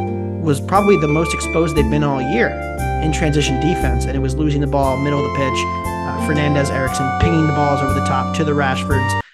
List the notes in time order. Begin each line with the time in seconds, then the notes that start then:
Already playing: G2 F3 G3 D4 F4 A#4
0.07 A#3
0.58 shaker
0.73 D2 D3 D6, shaker
1.08 A4
1.43 E4
1.76 D2 F3 A5, shaker
2.10 D4 G5
2.44 F5
2.62 shaker
2.77 C2 C3 C4 G4 G5, shaker
3.12 G4
3.46 E4
3.81 C2 G3, shaker
4.15 C4
4.66 shaker
4.82 F2 A3 F4 A4 C6, shaker
5.17 A4
5.50 F4 C5
5.84 F2 F3 A5, shaker
6.18 A#3 G5
6.35 C4
6.53 F5
6.70 shaker
6.86 F#2 F#3 D4 D5 F#5, shaker
7.22 A4
7.55 D4
7.88 F#2, shaker
8.56 F#2
8.74 shaker
8.90 G2 G3 D4 A#4 D5 A#5, shaker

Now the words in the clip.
was probably the most exposed they've been all year in transition defense, and it was losing the ball middle of the pitch. Uh, Fernandes, Eriksen pinging the balls over the top to the Rashfords